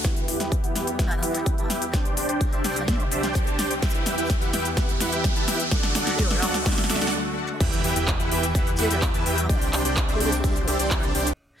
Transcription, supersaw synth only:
X:1
M:4/4
L:1/16
Q:1/4=127
K:Em
V:1 name="Supersaw synth"
[EGBeg]2 [EGBeg] [EGBeg] z [EGBef] [EGBeg] z [EGBef] z [EGBef] [EGBeg]2 [EGBea] [EGBeg] z | [DGcdg]2 [DGcdg] [DGcdg] z [DGcde] [DGcdg] z [DGcde] z [DGcde] [DGcdg]2 [DGcda] [DGcdg] z | [EGBeg]2 [EGBeg] [EGBeg] z [EGBef] [EGBeg] z [EGBef] z [EGBef] [EGBeg]2 [EGBea] [EGBeg] z | [DFAdf]2 [DFAdf] [DFAdf] z [DFAde] [DFAdf] z [DFAde] z [DFAde] [DFAdf] z4 |
[EGBeg]2 [EGBeg] [EGBeg] z [EGBef] [EGBeg] z [EGBef] z [EGBef] [EGBeg]2 [EGBea] [EGBeg] z | [DGcdg]2 [DGcdg] [DGcdg] z [DGcde] [DGcdg] z [DGcde] z [DGcde] [DGcdg]2 [DGcda] [DGcdg] z |]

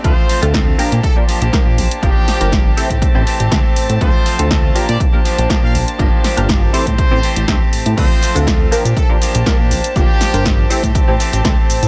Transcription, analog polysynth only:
X:1
M:4/4
L:1/16
Q:1/4=121
K:Bblyd
V:1 name="Analog polysynth"
[A,CDFA] z2 [A,CDFA]3 [B,DFGB] z2 [B,DFGB] z2 [B,DFGB] z3 | [B,DFGB] z2 [B,DFGB]3 [CEGAc] z2 [CEGAc] z2 [CEGAc] z3 | [A,CDFA] z2 [A,CDFA]3 [B,DFGB] z2 [B,DFGB] z2 [B,DFGB] z3 | [B,DFGB] z2 [B,DFGB]3 [CEGAc] z2 [CEGAc] z2 [CEGAc] z3 |
[A,CDFA] z2 [A,CDFA]3 [B,DFGB] z2 [B,DFGB] z2 [B,DFGB] z3 | [B,DFGB] z2 [B,DFGB]3 [CEGAc] z2 [CEGAc] z2 [CEGAc] z3 |]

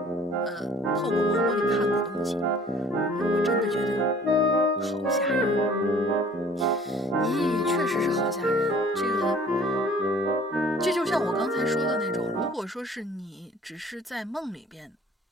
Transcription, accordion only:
X:1
M:2/4
L:1/16
Q:1/4=115
K:Fm
V:1 name="Accordion"
z2 [A,CF] z3 [A,CF] z | z2 [A,CF] z3 [A,CF] z | z2 [A,CF] z3 [A,CF] z | z2 [A,CF] z3 [A,CF] z |
z2 [G,CE] z3 [G,CE] z | z2 [G,CE] z3 [G,CE] z | z2 [A,CF] z3 [A,CF] z | z2 [A,CF] z3 [A,CF] z |
[K:Cm] z2 [G,CE] z3 [G,CE] z | z2 [G,CE] z3 [G,CE] z | z2 [G,B,E] z3 [G,B,E] z | z2 [G,B,E] z3 [G,B,E] z |]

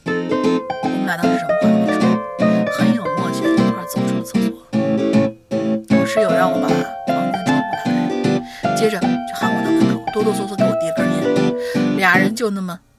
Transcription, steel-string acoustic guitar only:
X:1
M:4/4
L:1/16
Q:"Swing" 1/4=154
K:Gdor
V:1 name="Steel-string acoustic guitar"
[F,C_EA]2 [CEA]2 [F,CEA] z3 [F,CEA]2 z2 [F,CEA] z3 | [^F,,C,^F,A,^D^F]2 [F,A,DF]2 [F,,C,F,A,DF] z3 [F,,C,F,A,DF]2 z2 [F,,C,F,A,DF] z3 | [C,G,B,EG]2 [B,EG]2 [C,G,B,EG] z3 [C,G,B,EG]2 z2 [C,G,B,EG] z3 | [A,,^C,E,A,^CG]2 [E,A,CG]2 [A,,C,E,A,CG] z3 [A,,C,E,A,CG]2 z2 [A,,C,E,A,CG] z3 |
[D,F,CDA]2 [CDA]2 [D,F,CDA] z3 [D,F,CDA]2 z2 [D,F,CDA] z3 | [G,,D,F,=B,DG]2 [F,B,DG]2 [G,,D,F,B,DG] z3 [G,,D,F,B,DG]2 z2 [G,,D,F,B,DG] z3 | [C,G,B,EG]2 [B,EG]2 [C,G,B,EG] z3 [C,G,B,EG]2 z2 [C,G,B,EG] z3 | [G,,D,F,=B,DG]2 [F,B,DG]2 [G,,D,F,B,DG] z3 [G,,D,F,B,DG]2 z2 [G,,D,F,B,DG] z3 |]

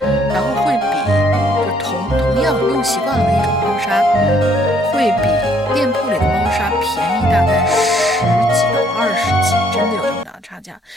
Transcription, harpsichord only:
X:1
M:4/4
L:1/8
Q:1/4=117
K:Ab
V:1 name="Harpsichord"
z [A,DF]2 [A,DF] z [B,DG]2 [B,DG] | z [B,C=E]2 [B,CE] z [A,CF]2 [A,CF] | z [B,EB]2 [B,EB] A, [CEA]2 [CEA] | [K:Bbm] z [CEB]2 [CEB] z [CE=A]2 [CEA] |
z [B,DB]2 [B,DB] z [B,DB]2 [B,DB] |]
V:2 name="Harpsichord" clef=bass
D,,2 z2 G,,2 z2 | C,2 z2 F,,2 z2 | G,,2 z2 A,,2 z2 | [K:Bbm] E,,2 z2 F,,2 z2 |
B,,2 z2 G,,2 z2 |]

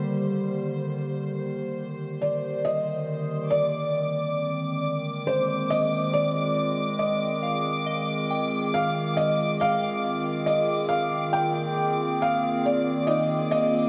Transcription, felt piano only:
X:1
M:4/4
L:1/8
Q:1/4=69
K:Fdor
V:1 name="Felt piano"
z4 z d e2 | d4 c e d2 | e4 f e f2 | e f g2 f d e e |]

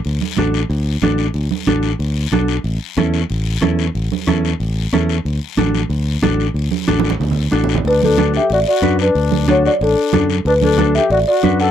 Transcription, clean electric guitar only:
X:1
M:4/4
L:1/8
Q:1/4=184
K:D
V:1 name="Clean electric guitar"
z2 [DFA] z3 [DFA] z | z2 [DFA] z3 [DFA] z | z2 [CEA] z3 [CEA] z | z2 [CEA] z3 [CEA] z |
z2 [DFA] z3 [DFA] z | z2 [DFA] z3 [DFA] z | z2 [DFA] z3 [DFB] z | z2 [DFA] z3 [DFA] z |
z2 [DFA] z3 [DFB] z |]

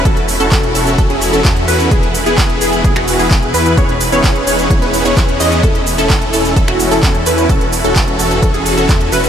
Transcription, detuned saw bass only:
X:1
M:4/4
L:1/16
Q:1/4=129
K:F#dor
V:1 name="Detuned saw bass" clef=bass
E,,,3 E,,, E,,,2 E,,,2 E,,, E,,,2 E,,, E,,2 E,,2 | E,,,3 E,,, E,,,2 E,,,2 E,,, E,,,2 E,,, E,,,2 E,,2 | E,,,3 E,,, E,,,2 E,,,2 E,,, E,,,2 E,,, E,,2 E,,2 | E,,,3 E,,, E,,,2 E,,,2 E,,, E,,,2 E,,, E,,2 E,,2 |
E,,,3 E,,, E,,,2 E,,,2 E,,, E,,,2 E,,, E,,2 E,,,2 |]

